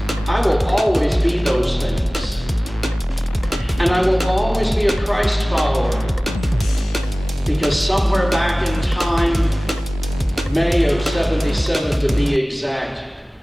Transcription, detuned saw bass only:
0.00 0.25 G#1 medium
0.26 0.76 G#1 loud
1.12 1.62 A1 medium
1.63 2.48 E1 loud
2.49 2.99 A1 medium
3.00 3.85 E1 loud
3.86 4.36 A1 loud
4.38 5.22 E1 loud
5.23 5.73 A1 loud
5.75 6.25 A1 medium
6.26 6.59 A1 medium
6.60 7.11 G#1 loud
7.12 7.96 F#1 loud
7.98 8.48 G#1 loud
8.49 9.33 F#1 loud
9.35 9.85 G#1 medium
9.86 10.70 F#1 loud
10.72 11.22 G#1 loud
11.23 11.73 G#1 loud
12.09 12.36 A1 medium

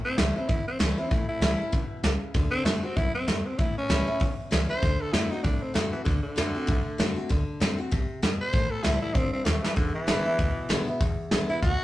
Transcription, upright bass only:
0.18 0.32 C#2 medium
0.49 0.64 G1 medium
0.67 muted upright bass stroke medium
0.80 0.94 C#2 medium
1.11 1.26 A1 medium
1.28 muted upright bass stroke medium
1.40 1.55 C#2 medium
1.59 muted upright bass stroke medium
1.73 1.87 G1 medium
1.90 muted upright bass stroke medium
2.03 2.17 C#2 loud
2.35 2.49 D2 loud
2.65 2.79 F#2 medium
2.97 3.11 C2 medium
3.14 muted upright bass stroke medium
3.27 3.42 F#2 medium
3.59 3.73 A1 medium
3.89 4.04 C#2 loud
4.08 muted upright bass stroke medium
4.21 4.35 G1 medium
4.39 muted upright bass stroke medium
4.52 4.66 C#2 medium
4.71 muted upright bass stroke medium
4.83 4.97 D2 medium
5.13 5.28 F#2 loud
5.32 muted upright bass stroke medium
5.45 5.59 C2 medium
5.63 muted upright bass stroke medium
5.75 5.89 F#2 medium
5.94 muted upright bass stroke medium
6.07 6.21 D2 medium
6.38 6.52 F#2 medium
6.55 muted upright bass stroke medium
6.68 6.82 C2 medium
6.87 muted upright bass stroke medium
6.99 7.13 F#2 medium
7.30 7.44 D2 medium
7.60 7.75 F#2 medium
7.79 muted upright bass stroke medium
7.92 8.06 C2 medium
8.23 8.37 F#2 loud
8.54 8.68 A1 medium
8.72 muted upright bass stroke medium
8.85 8.99 C#2 medium
9.15 9.30 G1 medium
9.34 muted upright bass stroke medium
9.46 9.60 D#2 medium
9.77 9.91 E1 loud
10.07 10.22 G#1 medium
10.26 muted upright bass stroke medium
10.39 10.53 D2 medium
10.69 10.84 G#1 medium
10.88 muted upright bass stroke medium
11.01 11.15 E1 loud
11.32 11.46 G#1 loud
11.50 muted upright bass stroke medium
11.62 11.77 D2 medium

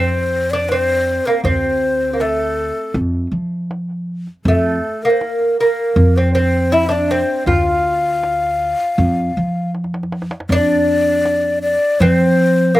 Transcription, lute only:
0.00 0.52 C4 medium
0.53 0.71 D4 medium
0.72 1.23 C4 medium
1.27 1.44 A#3 medium
1.45 2.13 C4 medium
2.13 2.20 A#3 soft
2.21 2.92 A3 medium
4.48 5.05 A3 medium
5.05 5.59 A#3 medium
5.61 6.17 A#3 medium
6.17 6.34 C4 medium
6.35 6.74 C4 medium
6.72 6.88 E4 medium
6.89 7.10 D4 medium
7.11 7.49 C4 medium
7.47 9.70 F4 medium
10.52 12.01 D4 loud
12.02 12.74 C4 medium
12.75 12.80 A#3 medium

